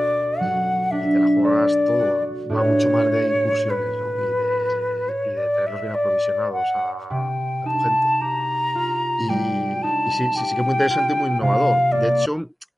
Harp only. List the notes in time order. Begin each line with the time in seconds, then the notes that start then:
Already playing: B2 D4 F#4 A4
0.40 F#3
0.92 D4
1.45 A4
1.99 F#4
2.50 A2 D4 G4 A4
2.54 B4
7.10 C3
7.66 D#4
8.21 G4
8.75 F4
9.30 G3
9.84 D#4
10.37 G4
10.90 F4
11.41 C3
11.92 A#3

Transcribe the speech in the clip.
Y, te la juegas todo. Va mucho más de incursiones, ¿no? Y de, y de tenerlos bien aprovisionados a, tu gente. Y, sí, sí, sí que es muy interesante y muy innovador. De hecho,